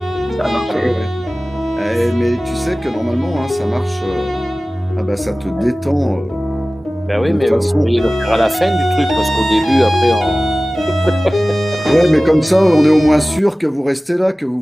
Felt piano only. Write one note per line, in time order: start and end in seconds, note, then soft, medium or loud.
0.15 0.34 F#4 medium
0.42 0.81 E4 medium
0.99 1.18 F#4 medium
1.26 1.46 D#4 medium
1.54 1.93 E4 medium
2.10 2.30 F#4 medium
2.38 2.77 E4 medium
2.93 3.13 D#4 medium
3.22 3.41 C#4 medium
3.49 3.89 G#4 medium
4.06 4.25 F#4 medium
4.34 4.73 E4 medium
4.90 5.09 F#4 medium
5.18 5.38 D#4 medium
5.46 5.85 E4 medium
6.01 6.21 F#4 medium
6.29 6.69 E4 medium
6.85 7.05 D#4 medium
7.13 7.33 C#4 medium
7.41 7.80 G#4 medium
7.97 8.17 F#4 medium
8.25 8.64 E4 medium
8.81 9.01 F#4 medium
9.09 9.29 D#4 medium
9.37 9.76 E4 medium
9.92 10.12 F#4 medium
10.21 10.60 E4 medium
10.77 10.96 D#4 medium
11.04 11.24 C#4 medium
11.32 11.72 G#4 medium
11.88 12.08 F#4 medium
12.16 12.55 E4 medium
12.72 12.92 F#4 medium
13.00 13.20 D#4 medium
13.28 13.39 E4 medium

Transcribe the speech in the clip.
Ça a marché. Ah, ouais. eh, mais tu sais que normalement, hein, ça marche. Euh... Ah bah, ça te détend. Euh, ben oui, mais façon... vous pourriez le faire à la fin du truc parce qu'au début, après, on. ouais, mais comme ça, on est au moins sûr que vous restez là, que vous